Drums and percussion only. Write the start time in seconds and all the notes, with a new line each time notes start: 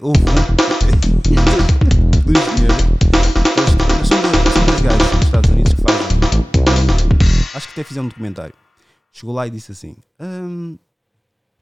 0.15 kick, closed hi-hat
0.27 snare
0.37 snare, closed hi-hat
0.59 snare, closed hi-hat
0.71 snare
0.81 closed hi-hat
0.93 kick
1.03 closed hi-hat
1.25 closed hi-hat
1.37 snare
1.47 snare, closed hi-hat
1.59 snare
1.69 kick, closed hi-hat
1.81 kick
1.91 kick, closed hi-hat
2.13 kick, closed hi-hat
2.35 snare, closed hi-hat
2.48 snare
2.57 closed hi-hat
2.69 snare
2.79 closed hi-hat
3.01 kick, closed hi-hat
3.14 snare
3.23 open hi-hat
3.36 snare
3.45 snare, closed hi-hat
3.58 snare, closed hi-hat
3.67 kick, closed hi-hat
3.80 snare
3.89 snare, closed hi-hat
4.11 snare, closed hi-hat
4.24 snare
4.34 snare, closed hi-hat
4.46 snare, closed hi-hat
4.56 snare, closed hi-hat
4.68 snare, closed hi-hat
4.78 closed hi-hat
4.90 snare
5.00 snare, closed hi-hat
5.12 snare
5.22 kick, closed hi-hat
5.34 kick
5.44 kick, closed hi-hat
5.66 kick, closed hi-hat
5.88 snare, closed hi-hat
6.00 snare
6.10 closed hi-hat
6.22 snare
6.32 closed hi-hat
6.54 kick, closed hi-hat
6.67 snare
6.76 open hi-hat
6.89 snare
6.98 closed hi-hat
7.11 kick
7.20 kick, crash